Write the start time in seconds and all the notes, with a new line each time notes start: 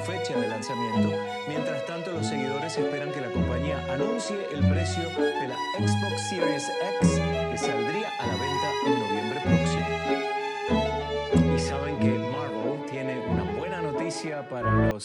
Already playing: G#2 B4
0.04 F#5
0.35 B3 G#4 B4 G#5
0.50 A5
0.65 B5
0.96 G#2 B4 E5
1.12 G#5
1.27 F#5
1.56 B3 B4 C#5 E5
1.87 B4
2.16 A2 A4 F#5
2.62 E5
2.78 C#4 F#4 A4 D5
3.08 C#5
3.24 C#5
3.38 E2 E4
3.69 F#4
4.00 C#4 E4 A4
4.31 F#4
4.60 F#2 D5
4.75 E5
4.89 F#5
5.20 D4 A4 G#5
5.35 A5
5.51 B5
5.79 G#2 G#4 G#5
6.10 B4
6.40 D4 B4 C#5 G#5
6.72 B4
7.02 E2 G#4 C#5
7.17 D5
7.32 E5
7.63 C#4 G#4 F#5
7.78 G#5
7.93 A5
8.23 F#2 F#4 B5
8.55 G#4
8.85 C#4 A4 A5
9.16 F#4
9.46 E2 G#4 C#5
9.63 D5
9.78 E5
10.08 C#4 G#4 F#5
10.23 G#5
10.39 A5
10.69 D2 B3 A4 B4 E5
10.85 F#5
11.01 D5
11.32 E2 B3 G#4 C#5
11.49 B4
11.97 A2 E4 B4
12.62 C#4 E4 A4
12.80 D4
12.97 E4
13.31 E2 F#4
13.48 G#4
13.63 A4
13.96 C#4 E4
14.13 G#4
14.29 F#4
14.62 A1 A2 E4 F#4 A4 C#5
14.78 D5